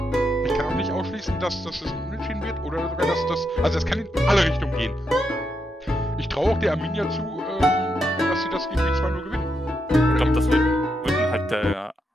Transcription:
Already playing: G#1 F4 G#4 C#5
0.12 F4 G#4 B4 C#5
0.48 F4 G#4 A4 C#5
0.69 F#2 E4 F#4 A4 C#5
1.26 F#2 E4 F#4 A4 C#5
1.85 C#2 E4 F#4 A4 C#5
2.19 E4 F#4 A4
2.41 E4 F#4 A4 C#5
2.77 E4 F#4 A4
2.99 E2 F#4 G#4 B4 D5
3.56 E2 F#4 G#4 B4 D5
3.65 A4
4.14 B1 F#4 G#4 B4 D5
4.50 F#4 G#4 D5
4.72 F#4 G#4 B4 D5
5.07 F#4 G#4 C#5 D5
5.29 A1 E4 G#4 A4 C#5
5.87 A1 E4 G#4 A4 C#5
6.45 E2 E4 G#4 A4 C#5
6.81 E4 G#4 A4
7.03 E4 G#4 A4 C#5
7.39 E4 G#4 A4
7.59 F#2 E4 F#4 A4 C#5 F#5
7.95 E4 F#4 A4
8.01 F#4 D5
8.18 E4 F#4 A4 C#5
8.53 E4 F#4 A4
8.74 C#2 B4
8.79 E4
9.32 C#2 E4 F#4 A4 C#5
9.67 E4 F#4 A4
9.89 B1 D#4 F#4 A4 B4
9.94 D#4 A4
10.26 D#4 F#4 A4
10.48 D#4 F#4 A4 B4
10.83 D#4 F#4 A4
11.06 F#2 F#4 D#5
11.63 F#2 D#4 F#4 A4 B4

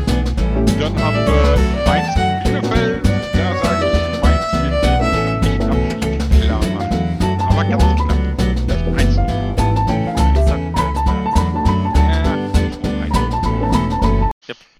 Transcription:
0.07 B1 E3 B3 D4 G#4, kick, snare, hi-hat pedal
0.25 snare
0.37 A1 E3 G3 C#4 E4 A4, brush sweep, kick, snare
0.55 G3 A3 C#4 E4 G4
0.67 G1 E3 G3 C#4 E4 A4, kick, snare, hi-hat pedal
0.85 snare
0.97 A1 E3 G3 C#4 E4 A4 E5, brush sweep, kick, snare
1.14 G3 A3 C#4 E4 G4 D5
1.26 C#2 E3 G3 C#4 E4 A4 C#5, hi-hat pedal
1.44 B4, snare
1.55 D2 D3 F#3 A3 E4 F#4 A4, brush sweep, kick, snare, crash
1.75 D5
1.85 E2 D3 F#3 A3 E4 F#4 F#5, kick, snare, hi-hat pedal
1.98 A5
2.03 snare
2.07 G5
2.15 F#2 D3 F#3 A3 E4 F#4 F#5, brush sweep, kick, snare
2.45 A2 D3 F#3 A3 E4 F#4, kick, snare, hi-hat pedal
2.63 F#3 B3 C#4 D4 F#4, snare
2.74 B2 F#3 B3 D4 F#4 C#5, brush sweep, kick, snare
2.93 muted upright bass stroke
3.04 G2 B2 F#3 B3 D4 F#4 C#5 D5, kick, snare, hi-hat pedal
3.22 muted upright bass stroke, snare
3.33 F#2 B2 F#3 B3 D4 F#4 C#5, brush sweep, kick, snare
3.52 C#5
3.63 F2 B2 F#3 B3 D4 F#4 C#5 E5, kick, snare, hi-hat pedal
3.81 G3 B3 D4 E4 G4 D5
3.93 E2 E3 B3 D4 G4, brush sweep, kick, snare
4.03 snare
4.13 snare
4.23 D2 E3 B3 D4 G4 E5, kick, snare, hi-hat pedal
4.41 muted upright bass stroke, snare
4.53 C#2 E3 B3 D4 G4, brush sweep, kick, snare
4.71 D5
4.82 B1 E3 B3 D4 G4 F#5, kick, snare, hi-hat pedal
5.00 A3 B3 C#4 E4 A4 E5
5.12 A1 B2 E3 A3 C#4 A4, brush sweep, kick, snare
5.42 G1 B2 E3 A3 C#4 A4, kick, snare, hi-hat pedal
5.60 A3 B3 C#4 E4 A4, snare
5.72 B1 B2 E3 A3 C#4 A4
5.90 muted upright bass stroke, high tom
6.01 C#2 B2 E3 A3 C#4 A4, hi-hat pedal, high tom
6.20 snare
6.31 D2 D3 F#3 A3 E4 F#4, brush sweep, kick, snare, crash
6.49 E3 F#3 D4
6.61 F#2 D3 F#3 A3 E4 F#4, kick, snare, hi-hat pedal
6.79 F5, snare
6.91 E2 D3 F#3 A3 E4 F#4, brush sweep, kick, snare
7.20 F#2 D3 F#3 A3 E4 F#4 A5, kick, snare, hi-hat pedal
7.38 A5, snare
7.50 G2 D3 F#3 B3 D4 G4 G5, brush sweep, kick, snare
7.68 F#3 A3 B3 F5
7.77 D2 D3 F#3 B3 D4 G4 G#5, kick, snare, hi-hat pedal
7.82 A5
7.97 B5, snare
8.09 C#2 D3 F#3 B3 D4 G4, brush sweep, kick, snare
8.38 B1 D3 F#3 B3 D4 G4, kick, snare, hi-hat pedal
8.56 snare
8.68 E1 E3 B3 E4 G4, brush sweep, kick, snare
8.86 E3 G3 B3
8.98 F#1 E3 B3 E4 G4, kick, snare, hi-hat pedal
9.18 F5
9.28 G1 E3 B3 E4 G4, brush sweep, kick, snare
9.57 G#1 E3 G3 B3 E4 G4 A5, kick, snare, hi-hat pedal
9.75 A5, snare
9.87 A1 C#3 E3 A3 C#4 A4 G5, brush sweep, kick, snare
10.05 F5, muted upright bass stroke
10.15 C#2 C#3 E3 A3 C#4 A4 G#5, kick, snare, hi-hat pedal
10.19 A5
10.35 G4 E5, snare
10.46 E2 C#3 E3 A3 C#4 A4, brush sweep, kick, snare
10.74 C#2 C#3 E3 A3 C#4 A4 A#5, kick, snare, hi-hat pedal
10.78 B5
10.94 A5, snare
11.06 D2 D3 F#3 A3 D4 F#4 B5, brush sweep, kick, snare
11.26 A5
11.33 E2 D3 F#3 A3 A#5, kick, snare, hi-hat pedal
11.37 D4 F#4 B5
11.54 F#3 A3 D4 A5
11.63 F#2 D3 F#3 A3 D4 F#4 A#5, brush sweep, kick, snare
11.68 B5
11.85 A5
11.92 D2 D3 F#3 A3 D4 F#4 G#5, kick, snare, hi-hat pedal
11.97 A5
12.12 snare
12.24 G2 D3 G3 B3 D4 G4, brush sweep, kick, snare
12.54 E2 D3 G3 B3 D4 G4, kick, snare, hi-hat pedal
12.72 muted upright bass stroke, snare
12.84 D2 D3 G3 B3 D4 G4, brush sweep, kick, snare
13.11 A#1 D3 G3 A#5, kick, snare, hi-hat pedal
13.15 B3 D4 G4 B5
13.31 A5, snare
13.43 A1 B2 E3 A3 C#4 A4 B5, brush sweep, kick, snare
13.61 A3 B3 C#4 A5
13.70 E1 B2 E3 A#5, kick, snare, hi-hat pedal
13.74 A3 C#4 A4 B5
13.90 A5, snare
13.99 F#1 B2 E3 A3 B3 C#4 A#5, brush sweep, kick, snare
14.03 C#4 A4 B5
14.21 A5

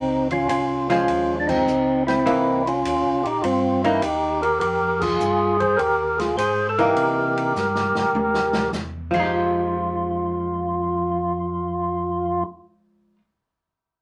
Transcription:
Already playing: C#2 C4 D#4
0.30 C#4 F4, kick, ride
0.49 C2 C#4 F4, kick, hi-hat pedal, ride
0.90 F3 G#3 C#4 F4, snare, ride
1.08 D#2, kick, ride
1.40 D4
1.47 C4 D#4, kick, crash
1.68 C#2, hi-hat pedal
2.07 C4 E4, snare, ride
2.26 C2 E3 A#3 D#4, kick, ride
2.66 C#4 F4, ride
2.84 D#2, kick, hi-hat pedal, ride
3.05 C2
3.24 A#1 D#4 G4, ride
3.42 G2 C4 F4, kick, ride
3.83 E3 A#3 C#4 D#4 E4, ride
4.02 D#2 D#4 G4, kick, hi-hat pedal, ride
4.42 G4 A#4, ride
4.60 F2 G4 A#4, kick, ride
5.00 F4 G#4, kick, crash
5.20 G2, hi-hat pedal
5.60 G#4 C5, kick, ride
5.77 D#2 G4 A#4, kick, ride
6.18 F4 G#4, snare, ride
6.37 G#2 G#4 C5, kick, hi-hat pedal, ride
6.69 A4
6.78 E3 A#3 D#4 G4 A#4, ride
6.96 C3, kick, ride
7.37 ride
7.55 G2, snare, hi-hat pedal
7.75 snare
7.95 G2, snare
8.13 D#2, high tom
8.34 snare
8.53 snare
8.72 E2, snare, hi-hat pedal
9.11 F2 F3 F4, kick, crash
9.15 G#3
9.19 D#4 G4

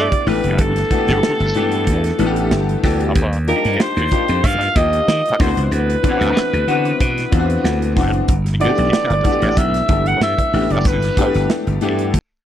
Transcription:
Already playing: E3 A3 B3 D4 G4 D5
0.12 kick, closed hi-hat
0.26 A1 E3 A3 B3 D4 G4 B4, open hi-hat
0.44 F#1, closed hi-hat
0.58 G1 A4, kick, closed hi-hat
0.76 snare, closed hi-hat
0.91 E3 A3 B3 D4 F#4, kick, closed hi-hat
0.98 G4
1.08 G1, snare, closed hi-hat
1.23 snare
1.40 G1, closed hi-hat
1.55 G2 E3 A3 B3 D4 G4, closed hi-hat
1.72 closed hi-hat
1.87 E2, kick, closed hi-hat
2.04 snare, closed hi-hat
2.18 A1 E3 A3 B3 D4 F#4, closed hi-hat
2.26 G4
2.36 closed hi-hat
2.51 G1 A5, snare
2.69 closed hi-hat
2.83 D2 E3 A3 B3 D4 G4 E5, kick, snare, open hi-hat
3.01 closed hi-hat
3.15 D#2, kick, closed hi-hat
3.33 closed hi-hat
3.47 F3 A#3 D4 D#4 G4 A#4, closed hi-hat
3.65 G2, closed hi-hat
3.80 C5, snare
3.97 D#2, closed hi-hat
4.11 F3 A#3 D4 D#4 G4, kick, closed hi-hat
4.28 F2, closed hi-hat
4.44 G2 F5, kick, closed hi-hat
4.61 snare, closed hi-hat
4.75 D#2 F3 A#3 D#4 F4 G4 D#5, kick, closed hi-hat
4.93 closed hi-hat
5.08 D#3, snare
5.26 closed hi-hat
5.39 D2 E3 B3 C4 D4 F#4 C5, kick, snare, open hi-hat
5.57 C#2, closed hi-hat
5.66 C5
5.71 D2 B4, closed hi-hat
5.90 closed hi-hat
6.03 E3 B3 C4 D4 E4, kick, closed hi-hat
6.11 F#4
6.21 D2, closed hi-hat
6.37 snare
6.53 D2, closed hi-hat
6.67 D3 E3 B3 C4 D4 F#4, closed hi-hat
6.85 closed hi-hat
7.00 B2, kick, closed hi-hat
7.18 snare, closed hi-hat
7.31 E2 E3 B3 C4 D4 F4, kick, closed hi-hat
7.39 F#4
7.50 closed hi-hat
7.64 D2, snare
7.82 closed hi-hat
7.96 F#1 E3 B3 C4 D4 F#4, kick, snare, open hi-hat
8.14 closed hi-hat
8.28 G1, kick, closed hi-hat
8.46 snare, closed hi-hat
8.59 E3 A3 B3 D4 F#4 D5, closed hi-hat
8.67 G4
8.78 B1, closed hi-hat
8.93 snare
9.10 G1, closed hi-hat
9.24 E3 A3 B3 D4 F#4, kick, closed hi-hat
9.32 G4
9.42 A1, closed hi-hat
9.57 B1 E5, kick, closed hi-hat
9.74 snare, closed hi-hat
9.88 G1 E3 A3 B3 D4 G4, kick, closed hi-hat
10.06 F#5, closed hi-hat
10.21 G2 E5, snare
10.38 kick, closed hi-hat
10.53 A1 E3 A3 B3 D4 G4, open hi-hat
10.70 F#1 D5, closed hi-hat
10.85 G1 B4, kick, closed hi-hat
11.02 snare, closed hi-hat
11.17 E3 A3 B3 D4 G4, kick, closed hi-hat
11.34 G1, snare, closed hi-hat
11.50 snare
11.67 G1, closed hi-hat
11.81 G2 E3 A3 B3 D4 G4, closed hi-hat
11.99 closed hi-hat
12.14 E2, kick, closed hi-hat

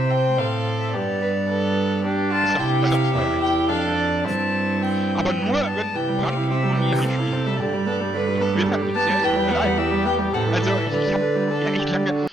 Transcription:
Already playing: C3 C4 C5 E5
0.10 G5
0.38 A2 A4 F5
0.80 E5
0.93 G2 B3 G4 D5
1.22 B4
1.49 B3 A4
2.04 D4 G4
2.31 F4 A5
2.59 C3 E4 G4 G5
2.86 F5
3.14 E2 E4 E5
3.41 G5
3.68 F2 D4 A4 F5
3.96 D5
4.24 G2 C4 E4 A5
4.81 C4 G5
5.38 G2 B3
5.67 A5
5.94 C3 E3 G4 G5
6.09 G3
6.22 C4 F5
6.36 E4
6.50 C4 E5
6.64 G3
6.77 E3 G5
6.91 G3
7.05 C4 A4 F5
7.19 E4
7.33 C4
7.46 G3 E5
7.59 G2 D3 G4 D5
7.74 G3
7.87 B3 A4
8.00 G3
8.14 D3 B4
8.28 G3
8.41 B3 A4
8.55 G3
8.68 D3 G4
8.82 G3
8.96 B3 A5
9.09 G3
9.22 E2 E3 B4 G5
9.36 G3
9.50 B3 F#5
9.64 G3
9.77 E3 G4 E5
9.91 G3
10.05 B3 G5
10.19 G3
10.33 A2 C3 A4 F#5
10.48 E3
10.62 G3 E5
10.76 E3
10.91 D3 B4 D5
11.06 G3
11.21 D3
11.35 G3
11.50 D3 A4
11.65 G3
11.79 D3 G4
11.94 G3
12.08 D3 F#4
12.23 F#3

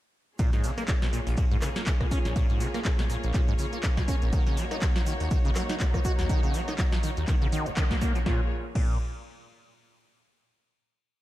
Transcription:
0.39 A#2 A#3 F4 G#4 C#5, kick, closed hi-hat, ride, shaker
0.53 G#2, snare, closed hi-hat, shaker
0.64 C#3, snare, open hi-hat, shaker
0.78 A#3, cross-stick, snare, closed hi-hat, shaker
0.88 C#3, kick, snare, clap, closed hi-hat, ride, shaker
1.02 B2, snare, closed hi-hat, shaker
1.13 A#2, open hi-hat, shaker
1.27 A#1, closed hi-hat, shaker
1.37 A#2, kick, closed hi-hat, ride, shaker
1.51 G#2, closed hi-hat, shaker
1.62 C#3, cross-stick, clap, open hi-hat, shaker
1.76 A#3, snare, closed hi-hat, shaker
1.86 C#3, kick, snare, clap, closed hi-hat, ride, shaker
2.01 B2, kick, cross-stick, closed hi-hat, shaker
2.11 C#4, kick, open hi-hat, shaker
2.25 A#1, snare, closed hi-hat, shaker
2.36 A#2, kick, closed hi-hat, ride, shaker
2.49 G#2, closed hi-hat, shaker
2.60 C#3, snare, open hi-hat, shaker
2.74 A#3, cross-stick, snare, closed hi-hat, shaker
2.85 C#3, kick, snare, clap, closed hi-hat, ride, shaker
2.99 B2, snare, closed hi-hat, shaker
3.10 A#2, open hi-hat, shaker
3.23 A#1, closed hi-hat, shaker
3.34 A#2, kick, clap, closed hi-hat, ride, shaker
3.48 G#2, closed hi-hat, shaker
3.58 C#3, open hi-hat, shaker
3.73 A#3, closed hi-hat, shaker
3.83 C#3, kick, cross-stick, snare, clap, closed hi-hat, ride, shaker
3.97 B2, kick, snare, closed hi-hat, shaker
4.08 C#4, kick, open hi-hat, shaker
4.22 A#1, snare, closed hi-hat, shaker
4.32 D#3 D#4 F#4, kick, closed hi-hat, ride, shaker
4.46 C#3, snare, closed hi-hat, shaker
4.57 F#3, snare, open hi-hat, shaker
4.71 D#4, cross-stick, snare, closed hi-hat, shaker
4.81 F#3, kick, snare, clap, closed hi-hat, ride, shaker
4.96 F3, snare, closed hi-hat, shaker
5.06 D#3, open hi-hat, shaker
5.20 D#2, closed hi-hat, shaker
5.31 D#3, kick, closed hi-hat, ride, shaker
5.45 C#3, closed hi-hat, shaker
5.55 F#3, cross-stick, clap, open hi-hat, shaker
5.69 D#4, snare, closed hi-hat, shaker
5.80 F#3, kick, snare, clap, closed hi-hat, ride, shaker
5.94 F3, kick, cross-stick, closed hi-hat, shaker
6.04 F#4, kick, open hi-hat, shaker
6.19 D#2, snare, closed hi-hat, shaker
6.29 D#3, kick, closed hi-hat, ride, shaker
6.43 C#3, closed hi-hat, shaker
6.54 F#3, snare, open hi-hat, shaker
6.67 D#4, cross-stick, snare, closed hi-hat, shaker
6.78 F#3, kick, snare, clap, closed hi-hat, ride, shaker
6.91 F3, snare, closed hi-hat, shaker
7.03 D#3, open hi-hat, shaker
7.17 D#2, closed hi-hat, shaker
7.27 D#3, kick, clap, closed hi-hat, ride, shaker
7.42 C#3, closed hi-hat, shaker
7.52 D#3, open hi-hat, shaker
7.66 D#2, closed hi-hat, shaker
7.77 D#3, kick, cross-stick, snare, clap, closed hi-hat, ride, shaker
7.90 A#3, kick, snare, closed hi-hat, shaker
8.01 A#3, kick, open hi-hat, shaker
8.15 F3, snare, closed hi-hat, shaker
8.26 A#2 A#3 F4 G#4 C#5, kick, snare
8.75 A#2, kick, crash

